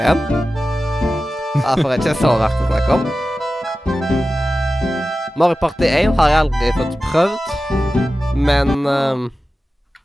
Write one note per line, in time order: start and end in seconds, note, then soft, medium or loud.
0.00 0.28 D5 medium
0.00 0.28 G5 medium
0.05 0.26 D2 soft
0.05 0.22 D3 medium
0.05 0.22 A3 medium
0.05 0.22 D4 medium
0.05 0.23 F4 medium
0.29 0.97 A1 medium
0.29 0.38 D3 medium
0.29 0.38 A3 medium
0.29 0.39 D4 medium
0.29 0.39 F4 medium
0.29 0.42 D5 medium
0.29 0.43 F5 medium
0.55 1.69 A4 medium
0.55 1.70 D5 medium
1.01 1.21 D2 medium
1.01 1.18 D3 medium
1.01 1.18 A3 medium
1.01 1.18 D4 medium
1.01 1.18 F4 medium
1.96 2.17 E2 medium
1.96 2.13 B2 medium
1.96 2.13 D3 medium
1.96 2.13 G#3 medium
1.96 2.13 B3 medium
1.96 2.13 E4 medium
1.96 2.06 B4 medium
1.96 2.06 E5 medium
2.15 2.21 B4 soft
2.15 2.21 D5 medium
2.20 2.87 B1 medium
2.20 2.29 B2 medium
2.20 2.29 D3 medium
2.20 2.29 G#3 medium
2.20 2.29 B3 medium
2.20 2.29 E4 medium
2.29 2.65 C5 medium
2.29 2.68 E5 medium
2.69 3.01 C5 medium
2.69 3.02 E5 medium
2.91 3.11 E2 medium
2.91 3.08 B2 medium
2.91 3.08 D3 medium
2.91 3.08 G#3 medium
2.91 3.08 B3 medium
2.91 3.08 E4 medium
3.04 3.36 B4 medium
3.04 3.37 D5 medium
3.40 3.61 B4 medium
3.40 3.62 E5 medium
3.64 3.74 E5 medium
3.64 3.74 G#5 medium
3.86 4.06 F2 medium
3.86 4.02 F3 medium
3.86 4.02 G3 soft
3.86 4.03 C4 medium
3.86 4.03 G4 medium
3.86 3.93 C5 medium
3.86 3.93 G5 medium
3.93 4.00 A5 medium
4.01 5.27 E5 medium
4.01 5.27 G5 medium
4.09 4.78 C2 medium
4.09 4.18 F3 medium
4.09 4.18 G3 medium
4.09 4.19 C4 medium
4.09 4.19 G4 medium
4.81 5.02 F2 soft
4.81 4.98 F3 medium
4.81 4.98 G3 soft
4.81 4.99 C4 medium
4.81 4.99 G4 medium
5.79 5.99 A1 medium
5.79 5.96 E3 medium
5.79 5.96 A3 medium
5.79 5.96 C4 medium
5.79 5.96 E4 soft
6.03 6.72 E1 medium
6.03 6.12 E3 medium
6.03 6.12 A3 medium
6.03 6.12 C4 medium
6.03 6.12 E4 medium
6.28 6.39 A5 medium
6.28 6.38 C6 medium
6.52 6.75 G5 medium
6.52 6.76 B5 medium
6.75 6.95 A1 soft
6.75 6.92 E3 soft
6.75 6.92 A3 soft
6.75 6.92 C4 medium
6.75 6.93 E4 medium
6.75 6.87 E5 medium
6.75 6.87 A5 medium
7.01 7.22 A5 medium
7.01 7.22 C6 medium
7.25 7.46 E5 medium
7.25 7.48 B5 medium
7.48 7.92 D5 medium
7.48 7.96 A5 medium
7.70 7.90 B1 medium
7.70 7.87 B2 soft
7.70 7.87 D3 medium
7.70 7.87 G3 medium
7.70 7.87 B3 medium
7.70 7.87 G4 medium
7.94 8.62 B1 medium
7.94 8.03 B2 medium
7.94 8.03 D3 medium
7.94 8.03 G3 medium
7.94 8.03 B3 medium
7.94 8.03 G4 medium
7.94 8.07 E5 soft
7.94 8.06 G5 medium
8.20 8.31 D5 medium
8.20 8.31 A5 medium
8.44 8.54 G5 medium
8.44 8.54 B5 medium
8.66 8.75 B1 medium
8.66 8.75 B2 medium
8.66 8.75 D3 soft
8.66 8.75 G3 medium
8.66 8.75 B3 medium
8.66 8.75 G4 medium
8.66 8.75 D5 medium
8.66 8.75 G5 medium